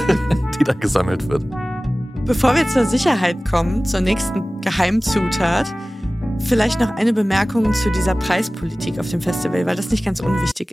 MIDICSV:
0, 0, Header, 1, 4, 480
1, 0, Start_track
1, 0, Key_signature, 2, "minor"
1, 0, Tempo, 645161
1, 1845, Time_signature, 4, 2, 24, 8
1, 7825, End_track
2, 0, Start_track
2, 0, Title_t, "Muted trumpet"
2, 0, Program_c, 0, 59
2, 0, Note_on_c, 0, 71, 102
2, 284, Note_off_c, 0, 71, 0
2, 315, Note_on_c, 0, 69, 78
2, 527, Note_off_c, 0, 69, 0
2, 1125, Note_on_c, 0, 66, 81
2, 1341, Note_off_c, 0, 66, 0
2, 1846, Note_on_c, 0, 69, 112
2, 2203, Note_off_c, 0, 69, 0
2, 2221, Note_on_c, 0, 67, 75
2, 2439, Note_off_c, 0, 67, 0
2, 3042, Note_on_c, 0, 64, 85
2, 3260, Note_off_c, 0, 64, 0
2, 3773, Note_on_c, 0, 69, 109
2, 4127, Note_off_c, 0, 69, 0
2, 4145, Note_on_c, 0, 67, 75
2, 4361, Note_off_c, 0, 67, 0
2, 4967, Note_on_c, 0, 64, 81
2, 5182, Note_off_c, 0, 64, 0
2, 5682, Note_on_c, 0, 71, 105
2, 6041, Note_off_c, 0, 71, 0
2, 6069, Note_on_c, 0, 69, 78
2, 6283, Note_off_c, 0, 69, 0
2, 6887, Note_on_c, 0, 66, 73
2, 7102, Note_off_c, 0, 66, 0
2, 7605, Note_on_c, 0, 71, 104
2, 7825, Note_off_c, 0, 71, 0
2, 7825, End_track
3, 0, Start_track
3, 0, Title_t, "Tine electric piano"
3, 0, Program_c, 1, 4
3, 0, Note_on_c, 1, 47, 98
3, 0, Note_on_c, 1, 54, 85
3, 0, Note_on_c, 1, 57, 88
3, 0, Note_on_c, 1, 62, 101
3, 701, Note_off_c, 1, 47, 0
3, 705, Note_off_c, 1, 54, 0
3, 709, Note_off_c, 1, 57, 0
3, 712, Note_off_c, 1, 62, 0
3, 774, Note_on_c, 1, 47, 100
3, 781, Note_on_c, 1, 54, 82
3, 789, Note_on_c, 1, 57, 80
3, 797, Note_on_c, 1, 62, 94
3, 1544, Note_off_c, 1, 47, 0
3, 1547, Note_off_c, 1, 54, 0
3, 1551, Note_off_c, 1, 57, 0
3, 1555, Note_off_c, 1, 62, 0
3, 1591, Note_on_c, 1, 47, 79
3, 1598, Note_on_c, 1, 54, 67
3, 1606, Note_on_c, 1, 57, 69
3, 1613, Note_on_c, 1, 62, 82
3, 1822, Note_off_c, 1, 47, 0
3, 1826, Note_off_c, 1, 54, 0
3, 1826, Note_on_c, 1, 45, 90
3, 1830, Note_off_c, 1, 57, 0
3, 1833, Note_off_c, 1, 62, 0
3, 1834, Note_on_c, 1, 55, 90
3, 1841, Note_on_c, 1, 59, 89
3, 1848, Note_on_c, 1, 61, 105
3, 2060, Note_off_c, 1, 45, 0
3, 2064, Note_off_c, 1, 55, 0
3, 2067, Note_off_c, 1, 59, 0
3, 2071, Note_off_c, 1, 61, 0
3, 2071, Note_on_c, 1, 45, 93
3, 2078, Note_on_c, 1, 55, 81
3, 2086, Note_on_c, 1, 59, 82
3, 2094, Note_on_c, 1, 61, 105
3, 2526, Note_off_c, 1, 45, 0
3, 2530, Note_off_c, 1, 55, 0
3, 2534, Note_off_c, 1, 59, 0
3, 2538, Note_off_c, 1, 61, 0
3, 2694, Note_on_c, 1, 45, 85
3, 2702, Note_on_c, 1, 55, 89
3, 2708, Note_on_c, 1, 59, 80
3, 2716, Note_on_c, 1, 61, 105
3, 3015, Note_off_c, 1, 45, 0
3, 3019, Note_off_c, 1, 55, 0
3, 3023, Note_off_c, 1, 59, 0
3, 3027, Note_off_c, 1, 61, 0
3, 3027, Note_on_c, 1, 45, 98
3, 3036, Note_on_c, 1, 55, 86
3, 3042, Note_on_c, 1, 59, 83
3, 3050, Note_on_c, 1, 61, 110
3, 3485, Note_off_c, 1, 45, 0
3, 3489, Note_off_c, 1, 55, 0
3, 3492, Note_off_c, 1, 59, 0
3, 3496, Note_off_c, 1, 61, 0
3, 3758, Note_on_c, 1, 45, 97
3, 3765, Note_on_c, 1, 55, 91
3, 3773, Note_on_c, 1, 59, 85
3, 3780, Note_on_c, 1, 61, 108
3, 4543, Note_off_c, 1, 45, 0
3, 4547, Note_off_c, 1, 55, 0
3, 4551, Note_off_c, 1, 59, 0
3, 4554, Note_off_c, 1, 61, 0
3, 4614, Note_on_c, 1, 45, 89
3, 4622, Note_on_c, 1, 55, 85
3, 4629, Note_on_c, 1, 59, 85
3, 4637, Note_on_c, 1, 61, 102
3, 5384, Note_off_c, 1, 45, 0
3, 5388, Note_off_c, 1, 55, 0
3, 5391, Note_off_c, 1, 59, 0
3, 5395, Note_off_c, 1, 61, 0
3, 5431, Note_on_c, 1, 45, 76
3, 5438, Note_on_c, 1, 55, 73
3, 5445, Note_on_c, 1, 59, 68
3, 5453, Note_on_c, 1, 61, 85
3, 5662, Note_off_c, 1, 45, 0
3, 5666, Note_off_c, 1, 55, 0
3, 5669, Note_off_c, 1, 59, 0
3, 5673, Note_off_c, 1, 61, 0
3, 5674, Note_on_c, 1, 47, 81
3, 5682, Note_on_c, 1, 54, 87
3, 5689, Note_on_c, 1, 57, 84
3, 5697, Note_on_c, 1, 62, 104
3, 5901, Note_off_c, 1, 47, 0
3, 5908, Note_off_c, 1, 54, 0
3, 5910, Note_on_c, 1, 47, 90
3, 5911, Note_off_c, 1, 57, 0
3, 5915, Note_off_c, 1, 62, 0
3, 5917, Note_on_c, 1, 54, 81
3, 5925, Note_on_c, 1, 57, 84
3, 5932, Note_on_c, 1, 62, 96
3, 6366, Note_off_c, 1, 47, 0
3, 6370, Note_off_c, 1, 54, 0
3, 6374, Note_off_c, 1, 57, 0
3, 6377, Note_off_c, 1, 62, 0
3, 6536, Note_on_c, 1, 47, 100
3, 6543, Note_on_c, 1, 54, 86
3, 6551, Note_on_c, 1, 57, 78
3, 6558, Note_on_c, 1, 62, 106
3, 6857, Note_off_c, 1, 47, 0
3, 6860, Note_off_c, 1, 54, 0
3, 6864, Note_off_c, 1, 57, 0
3, 6867, Note_off_c, 1, 62, 0
3, 6883, Note_on_c, 1, 47, 93
3, 6890, Note_on_c, 1, 54, 83
3, 6897, Note_on_c, 1, 57, 84
3, 6905, Note_on_c, 1, 62, 113
3, 7332, Note_off_c, 1, 47, 0
3, 7336, Note_off_c, 1, 54, 0
3, 7339, Note_off_c, 1, 57, 0
3, 7343, Note_off_c, 1, 62, 0
3, 7590, Note_on_c, 1, 47, 98
3, 7598, Note_on_c, 1, 54, 88
3, 7605, Note_on_c, 1, 57, 90
3, 7612, Note_on_c, 1, 62, 100
3, 7825, Note_off_c, 1, 47, 0
3, 7825, Note_off_c, 1, 54, 0
3, 7825, Note_off_c, 1, 57, 0
3, 7825, Note_off_c, 1, 62, 0
3, 7825, End_track
4, 0, Start_track
4, 0, Title_t, "Upright bass"
4, 0, Program_c, 2, 32
4, 0, Note_on_c, 2, 35, 110
4, 323, Note_off_c, 2, 35, 0
4, 651, Note_on_c, 2, 35, 97
4, 846, Note_off_c, 2, 35, 0
4, 890, Note_on_c, 2, 33, 86
4, 1086, Note_off_c, 2, 33, 0
4, 1130, Note_on_c, 2, 33, 93
4, 1326, Note_off_c, 2, 33, 0
4, 1369, Note_on_c, 2, 35, 100
4, 1483, Note_off_c, 2, 35, 0
4, 1608, Note_on_c, 2, 30, 88
4, 1723, Note_off_c, 2, 30, 0
4, 1749, Note_on_c, 2, 31, 89
4, 1829, Note_off_c, 2, 31, 0
4, 1849, Note_on_c, 2, 33, 109
4, 2243, Note_off_c, 2, 33, 0
4, 2569, Note_on_c, 2, 31, 85
4, 3158, Note_off_c, 2, 31, 0
4, 3529, Note_on_c, 2, 31, 90
4, 3725, Note_off_c, 2, 31, 0
4, 3770, Note_on_c, 2, 33, 108
4, 4163, Note_off_c, 2, 33, 0
4, 4488, Note_on_c, 2, 33, 92
4, 5077, Note_off_c, 2, 33, 0
4, 5448, Note_on_c, 2, 31, 99
4, 5563, Note_off_c, 2, 31, 0
4, 5688, Note_on_c, 2, 35, 112
4, 6082, Note_off_c, 2, 35, 0
4, 6409, Note_on_c, 2, 33, 89
4, 6998, Note_off_c, 2, 33, 0
4, 7368, Note_on_c, 2, 33, 95
4, 7564, Note_off_c, 2, 33, 0
4, 7609, Note_on_c, 2, 35, 105
4, 7825, Note_off_c, 2, 35, 0
4, 7825, End_track
0, 0, End_of_file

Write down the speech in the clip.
die da gesammelt wird. Bevor wir zur Sicherheit kommen, zur nächsten Geheimzutat, vielleicht noch eine Bemerkung zu dieser Preispolitik auf dem Festival, weil das nicht ganz unwichtig